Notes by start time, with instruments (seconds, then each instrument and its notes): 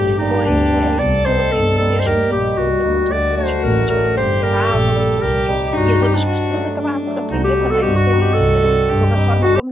Already playing: double bass G1, clarinet G4, violin G4
0.18 hammered dulcimer G3 A#3 D4, clarinet D#4
0.45 double bass D2, clarinet D4
0.73 hammered dulcimer G3 A#3 C4
0.99 double bass C2, violin A4, clarinet D5
1.25 hammered dulcimer G3 C4 D#4, clarinet C5
1.52 double bass G2, clarinet A4
1.78 hammered dulcimer G3 C4 D#4, clarinet A4
1.99 clarinet C5
2.05 double bass D#2, violin G4, clarinet A#4
2.30 double bass A#1, hammered dulcimer G3 A#3 D#4, clarinet G4
2.57 double bass C2, clarinet F#4
2.83 double bass D2, hammered dulcimer G3 A#3 D#4
3.11 double bass D2, violin F#4, clarinet D5
3.36 hammered dulcimer F#3 A3 D4, clarinet C5
3.63 double bass A1, clarinet A#4
3.89 hammered dulcimer F#3 A3 D4, clarinet A#4
4.16 double bass G1, violin G4, clarinet C5
4.42 hammered dulcimer G3 A#3 D4, clarinet A#4
4.68 double bass A#1, clarinet A4
4.95 hammered dulcimer G3 A#3 D4, clarinet A4
5.21 double bass C2, violin G4, clarinet A#4
5.48 hammered dulcimer G3 C4 D#4
5.67 clarinet G4
5.73 double bass G2, violin D#4, clarinet F#4
6.01 hammered dulcimer G3 C4 D#4, clarinet G4
6.15 clarinet D4
6.27 violin F#4
6.53 hammered dulcimer F#3 A3 D4
6.79 violin D4
7.07 hammered dulcimer F#3 A3 D4
7.31 double bass C2, clarinet D#4, violin F#4
7.44 clarinet G4
7.59 hammered dulcimer G3 C4 D#4
7.71 clarinet A4
7.82 double bass G2, clarinet G4
7.96 clarinet F#4
8.11 hammered dulcimer G3 C4 D#4
8.21 clarinet G4
8.34 double bass C2, clarinet A4
8.64 hammered dulcimer G3 C4 D4
8.88 double bass G2, violin G4
9.16 hammered dulcimer G3 C4 D#4
9.41 double bass G1, clarinet F#4, violin A4
9.55 clarinet G4